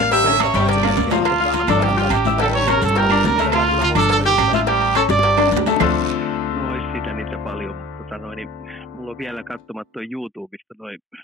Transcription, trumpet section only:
Already playing: F5
0.12 E5 E6
0.40 C#5 C#6
0.68 D5 D6

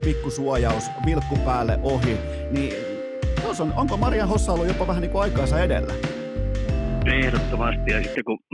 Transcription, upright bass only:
0.56 C#2
1.04 C#2
1.36 D2
3.23 E2
3.69 F1
4.02 G1
5.36 C2
5.89 A#1
6.36 G1
6.69 F1

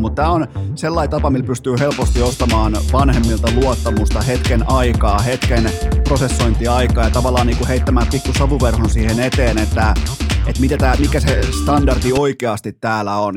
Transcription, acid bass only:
0.06 D2
0.20 D2
0.31 D3
0.55 G2
0.69 F3
0.93 D2
1.04 D2
1.18 D2
1.28 D3
1.42 F2
2.01 D2
2.15 D2
2.26 D3
2.50 G2
2.64 F3
2.88 D2
2.99 D2
3.13 D2
3.23 D3
3.48 G2
3.62 F3
3.86 D2
3.97 D2
4.10 D2
4.21 D3
4.45 G2
4.59 F3
4.84 D2
4.94 D2
5.08 D2
5.19 D3
5.43 G2
5.57 F3
5.81 D2
5.92 D2
6.05 D2
6.16 D3
6.40 G2
6.54 F3
6.79 D2
6.89 D2
7.03 D2
7.14 D3
7.38 G2
7.52 F3
7.76 D2
8.01 D2
8.11 D3
8.36 G2
8.49 F3
8.74 D2
8.84 D2
8.98 D2
9.09 D3
9.33 G2
9.47 F3
9.71 D2
9.82 D2
9.96 D2
10.06 D3
10.31 G2
10.45 F3
10.69 D2
10.80 D2
10.93 D2
11.04 D3
11.28 G2
11.42 F3
11.67 D2
11.77 D2
11.91 D2
12.02 D3

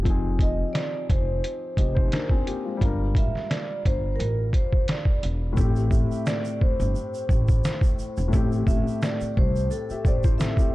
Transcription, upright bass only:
Already playing: F1
1.10 F1
1.77 F1
2.81 G1
3.15 A1
3.85 G1
4.19 A1
5.23 E1
5.57 A1
6.80 G1
7.29 A1
8.18 E1
8.33 A1
8.67 A1
9.21 muted upright bass stroke
9.37 C2
9.90 muted upright bass stroke
10.05 A1

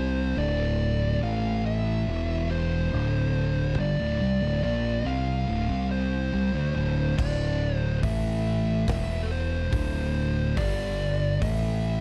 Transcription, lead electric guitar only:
Already playing: C5
0.38 D5
1.23 F5
1.66 E5
2.51 C5
3.80 D5
4.63 D5
5.07 F5
5.91 C5
7.18 D5
7.76 C5
8.04 E5
8.90 E5
9.23 A4
9.31 C5
10.57 D5
11.43 E5

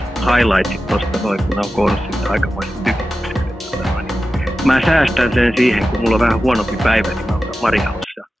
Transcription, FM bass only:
Already playing: D#1
0.16 A#1
0.54 D#1
1.03 C#2
1.39 D#1
1.76 D#1
2.12 A#1
2.50 D#1
3.00 D#1
3.36 D#1
3.73 D#1
4.10 A#1
4.48 D#1
4.97 D#1
5.32 D#1
5.70 D#1
6.06 A#1
6.44 D#1
6.93 D#1
7.29 D#1
7.67 D#1

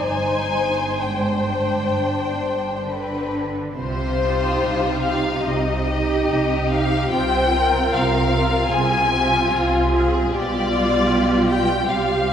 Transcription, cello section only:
0.06 G2
1.01 G#2
1.94 G2
2.87 D3
3.77 C3
4.62 C3
5.46 C3
6.30 C3
7.12 C3
7.92 C3
8.72 C3
9.52 C3
10.33 B2
11.91 C3

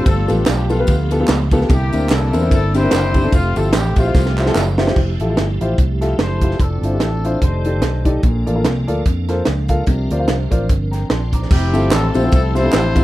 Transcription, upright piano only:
0.05 G2
0.28 B3 F4 G4 A4
0.70 B3 F4 G4 A4
0.80 B3 F4 G4 B4
1.12 B3 F4 G4 A4
1.20 B3 F4 G4 A4
1.52 B3 F4 G4 A4
1.62 B3 G4
1.70 C3
1.93 C4 D4 E4 A#4
2.33 C4 D4 E4 A#4
2.42 C4 D4 E4 A#4
2.75 C4 D4 E4 G4
2.83 C4 D4 E4 A#4
3.15 C4 D4 E4 G4
3.24 C4 D4 E4 A4
3.57 E4 F4 G4 A4
3.98 E4 F4 G4 C5
4.07 E4 F4 G4 C5
4.39 E4 F4 G4 C5
4.47 E4 F4 G4 A4
4.79 E4 F4 G4 C5
4.89 E4 F4 G4 C5
5.21 E4 F4 G4 A4
5.30 E4 F4 G4 A4
5.61 E4 F4 G4 C5
6.01 E4 F4 G4 A4
6.43 E4 F4 G4 C5
6.83 D4 E4 F4 C5
6.93 D4 E4 F4 G4
7.25 D4 E4 F4 C5
7.65 D#4 G4 A4 D5
8.05 D#4 G4 A4 D5
8.24 A#2
8.46 F4 A4 A#4 D5
8.55 F4 A4 A#4 F5
8.87 F4 A4 A#4 D5
9.29 F4 A4 A#4 C5
9.69 F4 A4 A#4 F5
9.88 C3
10.11 F4 A#4 C5 D5
10.19 F4 A#4 C5 F5
10.51 F4 A#4 C5 D5
10.91 G5 A#5
11.09 A5 C6
11.33 A#5 D6
11.73 C4 E4 F4 G4 A4
12.15 C4 E4 F4 G4 C5
12.24 C4 E4 F4 G4 C5
12.55 C4 E4 F4 G4 C5
12.63 C4 E4 F4 G4 A4
12.95 C4 E4 F4 G4 C5

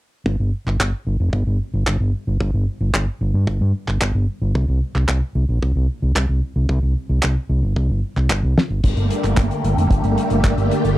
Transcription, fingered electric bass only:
0.26 G1
0.40 G1
0.67 G1
0.80 G1
1.07 G1
1.20 F1
1.33 G1
1.47 G1
1.74 G1
1.87 G1
2.00 G1
2.27 G1
2.40 G1
2.54 G1
2.81 G1
2.94 G1
3.21 G1
3.34 G2
3.47 G1
3.61 G2
3.88 G1
4.01 G1
4.15 G1
4.42 G1
4.55 C2
4.68 C2
4.95 C2
5.08 C2
5.35 C2
5.49 A#1
5.62 C2
5.75 C2
6.02 C2
6.15 C2
6.29 C2
6.56 C2
6.69 C2
6.83 C2
7.09 C2
7.24 C2
7.49 C2
7.63 G1
7.76 C2
7.90 G1
8.17 C2
8.30 G1
8.43 C2
8.70 G1
8.84 G1
8.97 G1
9.24 G1
9.37 G1
9.64 G1
9.77 F1
9.91 G1
10.04 G1
10.31 G1
10.44 G1
10.58 G1
10.84 G1

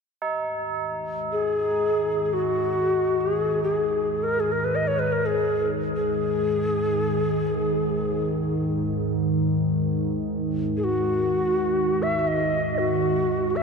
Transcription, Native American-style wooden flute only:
1.32 G#4
2.26 G#4
2.33 F#4
3.21 G#4
3.63 G#4
4.23 A#4
4.40 G#4
4.52 A#4
4.64 B4
4.75 D#5
4.87 C#5
4.99 B4
5.12 A#4
5.26 G#4
5.96 G#4
10.77 G#4
10.84 F#4
12.03 E5
12.19 E5
12.27 D#5
12.78 F#4
13.50 F#4
13.56 E5

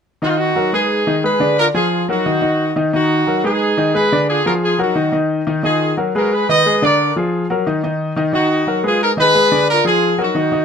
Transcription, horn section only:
0.23 D#4 F#4
0.29 F4
0.37 D#4 F#4
0.74 D#4 G#4
1.25 G#4 B4
1.59 F4 A#4
1.75 F4 G#4
2.10 D#4 F#4
2.95 D#4 F#4
3.45 D#4 G#4
3.95 G#4 B4
4.30 F4 G#4
4.46 F#4 A#4
4.63 F4 G#4
4.81 D#4 F#4
5.65 F4 G#4
6.17 F#4 A#4
6.33 G#4 B4
6.49 B4 D#5
6.84 A#4 D5
8.35 D#4 F#4
8.86 F4 G#4
9.03 D#4 A#4
9.21 G#4 B4
9.70 F4 A#4
9.88 F4 G#4
10.22 D#4 F#4

